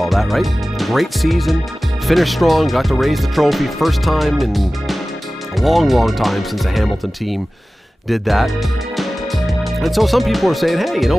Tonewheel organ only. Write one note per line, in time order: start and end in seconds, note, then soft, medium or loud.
0.10 1.06 B2 medium
0.10 1.06 G#3 medium
0.10 1.06 A#3 medium
0.10 1.07 D#4 loud
1.13 1.77 B2 medium
1.13 1.77 G#3 medium
1.13 1.77 A#3 medium
1.13 1.78 D#4 loud
1.81 2.76 B2 medium
1.81 2.77 G#3 medium
1.81 2.77 A#3 medium
1.81 2.77 D#4 loud
2.83 4.42 C#3 medium
2.83 4.42 F3 medium
2.83 4.42 G#3 medium
2.83 4.43 D#4 loud
4.72 5.18 C#3 medium
4.72 5.19 F3 medium
4.72 5.19 G#3 medium
4.72 5.19 D#4 medium
5.22 5.54 C#3 medium
5.22 5.54 F3 medium
5.22 5.55 G#3 medium
5.22 5.55 D#4 medium
5.56 6.51 C#3 medium
5.56 6.52 F#3 medium
5.56 6.52 A#3 medium
5.56 6.52 F4 loud
6.58 6.93 C#3 medium
6.58 6.93 F#3 medium
6.58 6.94 A#3 medium
6.58 6.94 F4 loud
8.29 9.88 G#3 medium
8.29 9.88 A#3 medium
8.29 9.88 B3 medium
8.29 9.89 D#4 loud
10.18 10.64 B2 medium
10.18 10.64 G#3 medium
10.18 10.65 A#3 medium
10.18 10.65 D#4 loud
10.67 10.99 B2 medium
10.67 11.00 G#3 medium
10.67 11.00 A#3 medium
10.67 11.00 D#4 medium
11.01 11.17 B2 medium
11.01 11.17 G#3 medium
11.01 11.17 A#3 medium
11.01 11.17 D#4 loud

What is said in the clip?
all that, right? Great season, finished strong, got to raise the trophy. First time in a long, long time since a Hamilton team did that. And so some people were saying, hey, you know